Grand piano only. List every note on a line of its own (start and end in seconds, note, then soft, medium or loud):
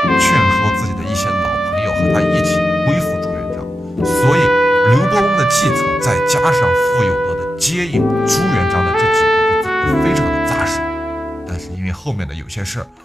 0.03 2.00 F#2 medium
0.03 2.01 E3 soft
0.03 2.00 A3 soft
0.03 2.02 C4 soft
0.08 2.03 F#4 medium
1.96 3.97 F2 soft
1.96 3.99 D#3 soft
2.02 4.01 D3 soft
2.02 4.00 A3 soft
2.07 4.03 G4 soft
3.01 3.81 A4 soft
3.50 4.20 B4 soft
3.97 7.92 E2 soft
3.97 7.92 E3 soft
3.97 7.93 G3 soft
3.97 7.93 D4 soft
3.97 7.93 F#4 soft
5.62 7.92 D3 soft
5.62 7.92 B3 soft
5.62 7.93 E4 soft
5.62 7.94 G4 soft
7.93 9.88 A2 medium
7.93 9.88 E3 soft
7.93 9.89 G3 medium
7.93 9.88 B3 soft
7.93 9.86 C4 soft
9.83 11.75 D2 medium
9.83 11.75 D3 soft
9.88 11.75 C4 medium
9.88 11.75 E4 soft
9.93 11.75 F#4 medium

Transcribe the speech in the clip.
劝说自己的一些老朋友和他一起归附朱元璋。所以刘伯温的计策再加上傅有德的接应，朱元璋的这几步就走得非常的扎实。但是因为后面的有些事儿，